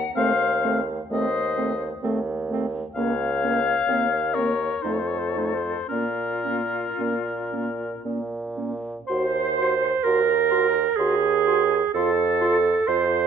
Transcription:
Already playing: F#5
0.15 D#2 A3 C4 C5 F5
0.64 A3 C4
1.11 D#2 A3 C4 C5 D#5
1.57 A3 C4
2.02 D#2 A3 C4
2.50 A3 C4
2.95 C#2 A#3 C#4 C#5 F5
3.43 A#3 C#4
3.88 D#2 A#3 C4
4.34 C4 A#4 C#5
4.38 A#3
4.82 F2 A3 D#4 A4 C5
4.94 C#5
4.99 C5
5.08 C#5
5.19 C5
5.29 C#5
5.36 A3 D#4 C5
5.45 C#5
5.54 C5
5.88 A#2 A#3 C#4 F4 A#4
6.43 A#3 C#4
6.98 A#2 A#3 C#4
7.53 A#3 C#4
8.04 A#2 A#3 C#4
8.57 A#3 C#4
9.07 D#2 F#4 C5 C6
9.58 F#4 C6
10.03 D#2 F#4 A#4 C6
10.51 F#4 C6
10.96 D#2 F#4 G#4 C6
11.47 F#4 C6
11.94 F2 F4 A4 C6
12.41 F4 C6
12.87 F2 F4 C5 C6

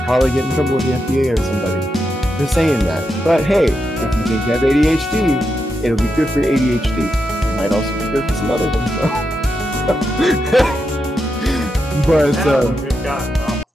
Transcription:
Already playing: E2 E3 G#3 B3 F#4
0.08 closed hi-hat
0.21 E2 F#4, kick, closed hi-hat
0.37 closed hi-hat
0.49 E2 E3 G#3 B3 F#4, closed hi-hat
0.67 closed hi-hat
0.79 E2, snare
0.95 closed hi-hat
1.08 E2, closed hi-hat
1.24 closed hi-hat
1.36 F#2 E3 A3 C#4 F#4, kick, closed hi-hat
1.53 closed hi-hat
1.66 F#2, closed hi-hat
1.82 closed hi-hat
1.94 F#2 B3, snare
2.10 closed hi-hat
2.23 F#2, kick, closed hi-hat
2.39 closed hi-hat
2.52 F#2 C#4, kick, closed hi-hat
2.68 closed hi-hat
2.80 F#2 E3 A3 C#4 F#4, kick, closed hi-hat
2.96 closed hi-hat
3.09 F#2 C#4, snare
3.25 closed hi-hat
3.38 A1, closed hi-hat
3.54 closed hi-hat
3.67 B1 D#3 F#3 B3 D#4 F#4, kick, closed hi-hat
3.83 closed hi-hat
3.96 B1 E4, closed hi-hat
4.12 kick, closed hi-hat
4.25 B1 F#4, snare
4.41 closed hi-hat
4.54 B1, closed hi-hat
4.70 closed hi-hat
4.83 B1 F#4, kick, closed hi-hat
4.99 closed hi-hat
5.12 B1 D#3 F#3 B3 F#4, closed hi-hat
5.28 closed hi-hat
5.41 B1, snare
5.57 closed hi-hat
5.70 G#1, open hi-hat
5.86 closed hi-hat
5.98 A1 E3 A3 C#4 E4 G#4, kick, closed hi-hat
6.14 closed hi-hat
6.27 A1, muted clean electric guitar stroke, closed hi-hat
6.43 C#4, closed hi-hat
6.56 A1 D4, muted clean electric guitar stroke, snare
6.72 closed hi-hat
6.84 A1 A3 E4, kick, closed hi-hat
7.00 G#3, closed hi-hat
7.13 A1, kick, closed hi-hat
7.29 G#3, closed hi-hat
7.42 A1 E3 A3 C#4 E4, muted clean electric guitar stroke, kick, closed hi-hat
7.58 C#4, closed hi-hat
7.71 A1 E4, muted clean electric guitar stroke, snare
7.87 closed hi-hat
8.00 F#1 A3 E4, closed hi-hat
8.16 C#4, closed hi-hat
8.29 G#1 D3 G#3 B3 F#4, kick, closed hi-hat
8.45 closed hi-hat
8.57 G#1, muted clean electric guitar stroke, closed hi-hat
8.73 C#4, kick, closed hi-hat
8.86 G#1 E4, muted clean electric guitar stroke, snare
9.02 closed hi-hat
9.15 G#1 B3, closed hi-hat
9.31 G#3, closed hi-hat
9.44 G#1 F#4, kick, closed hi-hat
9.60 G#3, closed hi-hat
9.72 G#1 D3 G#3 B3 F#4, muted clean electric guitar stroke, closed hi-hat
9.88 D4, closed hi-hat
10.01 G#1 F#4, muted clean electric guitar stroke, snare
10.17 closed hi-hat
10.30 C#2 B3, closed hi-hat
10.46 D4, closed hi-hat
10.59 D2 D3 A3 C#4 D4 F#4, kick, closed hi-hat
10.75 closed hi-hat
10.88 D2 C#4, muted clean electric guitar stroke, closed hi-hat
11.04 C#4, closed hi-hat
11.17 D2 B3, muted clean electric guitar stroke, snare
11.33 closed hi-hat
11.46 D2 A3, kick, closed hi-hat
11.62 F#3, closed hi-hat
11.75 D2 C#4, kick, closed hi-hat
11.91 F#3, closed hi-hat
12.03 D2 D3 A3 C#4 F#4, muted clean electric guitar stroke, kick, closed hi-hat
12.19 C#4, closed hi-hat
12.32 D2 C#4, muted clean electric guitar stroke, snare
12.49 closed hi-hat
12.61 A1 A3, closed hi-hat
12.77 C#4, closed hi-hat
12.90 B1 D#3 F#3 B3 D#4 F#4, kick, closed hi-hat
13.06 closed hi-hat
13.19 B1, muted clean electric guitar stroke, closed hi-hat
13.35 D#4, kick, closed hi-hat
13.48 B1, muted clean electric guitar stroke, snare

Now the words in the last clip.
probably get in trouble with the FDA or somebody for saying that. But hey, if you think you have ADHD, it'll be good for your ADHD. It might also be good for some other things though. but um, we've gotten off